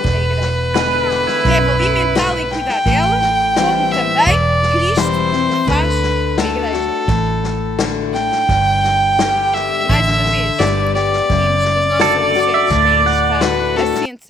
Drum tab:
HH |----p-------p---|----p-------p---|----p-------p---|----p-------p---|
SD |o-o-o-ooo-o-o-oo|o-o-o-o-o-o-o-oo|o-o-o-o-o-o-o-oo|o-o-o-o-ooo-o-oo|
BD |o-------o-------|o-------o-------|o-------o-------|o-------o-------|

HH |----p-------p---|
SD |o-o-o-o-o-o-o-oo|
BD |o-------o-------|